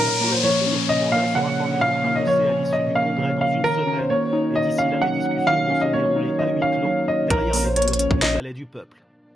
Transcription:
Already playing: A#2 F3 A#3 C#4 A#4 C#5, downlifter
0.20 A#3
0.32 C5
0.43 F3 C#5
0.66 C#4
0.89 A#2 D#5
1.12 A#3 F5
1.35 C#3 F#5
1.81 A#2 F5
2.04 A#3
2.16 D#5
2.27 F3 C#5
2.49 C#4
2.72 A#2 D#5
2.95 A#3 F5
3.18 C#3
3.41 F5
3.64 D#3 A#3 D#4 F#4 A#4 C#5
3.87 C#4
3.99 C5
4.10 A#3 C#5
4.33 D#4
4.55 D#3 D#5
4.78 C#4 F5
5.01 F#3 F#5
5.47 D#3 F5
5.70 C#4
5.81 D#5
5.93 A#3 C#5
6.16 D#4
6.39 D#3 D#5
6.62 C#4 F5
6.85 F#3
7.08 D#5
7.30 A#1 A#2 F3 A#3 C#4 A#4, kick, closed hi-hat
7.53 A#3, open hi-hat
7.65 C5
7.76 F3 C#5, closed hi-hat
7.82 closed hi-hat
7.88 closed hi-hat
7.93 closed hi-hat
7.99 C#4, closed hi-hat
8.11 A#1, kick
8.22 A#2 D#5, snare, closed hi-hat

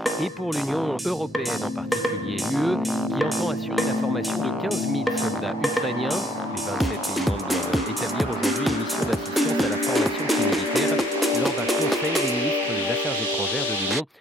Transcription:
Already playing: A1 A3 C4 E4 C5, riser
0.06 cross-stick, open hi-hat
0.52 A1, open hi-hat
0.65 C2
0.99 open hi-hat
1.35 cross-stick
1.45 C2, open hi-hat
1.58 A1
1.92 cross-stick, open hi-hat
2.05 cross-stick
2.38 A1, open hi-hat
2.51 C2
2.85 A1, open hi-hat
3.08 A1 D5
3.21 A1, cross-stick
3.31 open hi-hat
3.67 A1
3.78 cross-stick, open hi-hat
4.24 A1, open hi-hat
4.37 C2
4.71 open hi-hat
5.07 cross-stick
5.17 C2, open hi-hat
5.30 A1
5.41 A1
5.64 cross-stick, open hi-hat
5.77 cross-stick
6.00 A1
6.11 open hi-hat
6.34 G1
6.57 open hi-hat
6.70 C2
6.80 G1 A#3 D4 G4, kick, snare, shaker
6.93 G1, shaker
7.03 open hi-hat, shaker
7.16 snare, closed hi-hat, shaker
7.27 kick, shaker
7.39 G1, closed hi-hat, shaker
7.50 snare, open hi-hat, shaker
7.63 closed hi-hat, shaker
7.73 kick, snare, shaker
7.86 closed hi-hat, shaker
7.97 G1, open hi-hat, shaker
8.09 A#1, closed hi-hat, shaker
8.20 kick, shaker
8.33 closed hi-hat, shaker
8.43 snare, open hi-hat, shaker
8.56 closed hi-hat, shaker
8.66 kick, snare, shaker
8.79 shaker
8.90 A#1, open hi-hat, shaker
9.02 G1, kick, closed hi-hat, shaker
9.13 kick, shaker
9.26 closed hi-hat, shaker
9.36 snare, open hi-hat, shaker
9.49 closed hi-hat, shaker
9.59 kick, snare, shaker
9.72 closed hi-hat, shaker
9.83 G1, open hi-hat, shaker
9.95 A#1, snare, closed hi-hat, shaker
10.06 kick, shaker
10.19 closed hi-hat, shaker
10.29 G1, snare, open hi-hat, shaker
10.42 closed hi-hat, shaker
10.52 kick, snare, shaker
10.65 G1, shaker
10.76 snare, open hi-hat, shaker
10.88 closed hi-hat, shaker
10.99 kick, snare, shaker
11.12 G1, closed hi-hat, shaker
11.22 snare, open hi-hat, shaker
11.35 closed hi-hat, shaker
11.45 kick, snare, shaker
11.58 closed hi-hat, shaker
11.69 snare, open hi-hat, shaker
11.81 A#1, closed hi-hat, shaker
11.92 kick, snare, shaker
12.05 closed hi-hat, shaker
12.15 snare, open hi-hat, shaker
12.28 closed hi-hat, shaker
13.91 snare

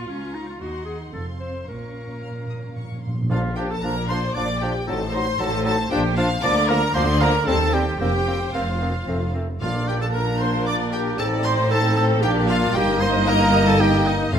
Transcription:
Already playing: F4
0.08 C#2 C#4 F5 A#5 C#6
0.34 D#4
0.48 F4
0.60 D#2 D#4 F#4 F#5 C6
0.86 G#4
1.13 F1 F2 C4 A4 F5 C6
1.40 C5
1.68 A#1 A#2 C#4 A#4 F5 A#5 C#6
1.75 A#2
1.84 A#2
1.92 A#2
1.99 A#2
2.07 A#2
2.15 A#2
2.22 A#2 F6
2.31 A#2
2.38 A#2
2.46 A#2 D#6
2.54 A#2
2.62 A#2
2.69 A#2
2.76 A#2 C#6
2.84 A#2
2.91 A#2
2.99 A#2 C6
3.07 A#2
3.14 A#2
3.22 A#2
3.30 A#1 A#2 F3 A#3 D4 F4 F5
3.56 F3 D4 G4 G5
3.70 A4 A5
3.82 A#1 A#2 F3 D4 A#4 D5 A#5
4.08 F3 D4 C5 C6
4.34 A#1 A#2 F3 D4 D5 D6
4.60 F3 D4 G4 G5
4.87 A1 A2 F#3 C4 D#4 A4 C5 A5
5.13 F#3 D#4 C5 C6
5.39 A1 A2 F#3 D#4 A4 A5
5.65 F#3 D#4 A4 A5
5.91 A#1 A#2 F3 A#3 D4 G4 G5
6.17 F3 D4 F4 F5
6.42 D2 D3 F3 A#3 D4 A#4 D5 D6
6.68 F3 A#3 A#4 A#5
6.94 D2 D3 F3 A#3 C5 D5 C6
7.20 F3 A#3 A#4 A#5
7.47 D#2 D#3 G3 C4 A4 C5 A5
7.72 G3 C4 G4 G5
7.99 F1 F2 A#3 C4 G4 C5 G5
8.27 A#3 C4
8.53 F1 F2 A#3 C4 F4 F5
8.81 A#3 C4
9.07 F1 F2 A3 C4
9.34 A3 C4
9.61 A#1 A#2 A#3 D4 F4 D5 F5
9.88 G4 G5
10.01 A4 A5
10.13 A#4 A#5
10.40 C5 C6
10.66 D5 D6
10.92 G4 G5
11.19 A1 A2 C4 D#4 A4 D5 A5
11.44 C5 C6
11.71 A4 C5 A5
11.96 A4 A5
12.22 A#1 A#2 A#3 D4 G4 D5 G5
12.48 F4 F5
12.74 G1 G2 A#3 D#4 G4 D#5 G5
13.00 C5 C6
13.26 A#3 D#4 A#4 A#5
13.66 A4 A5
13.80 A#3 D#4 G4 G5
14.06 D#4 D#5
14.33 F1 F2 A3 C4 F4 F5

